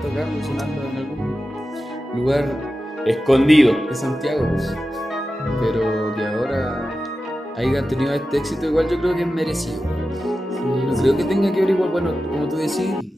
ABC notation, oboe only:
X:1
M:3/4
L:1/8
Q:1/4=166
K:G#m
V:1 name="Oboe"
z6 | b6 | g6- | g6 |
g6 | [K:Ebm] z2 a2 a2 | z2 b2 b2 | z2 b2 c'2 |
z2 b2 =d'2 | z6 | z6 | z6 |]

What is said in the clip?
tocando, sonando en algún lugar escondido de Santiago, mm. pero que ahora hayan tenido este éxito igual yo creo que es merecido, no creo que tenga que ver igual, bueno, como tú decís,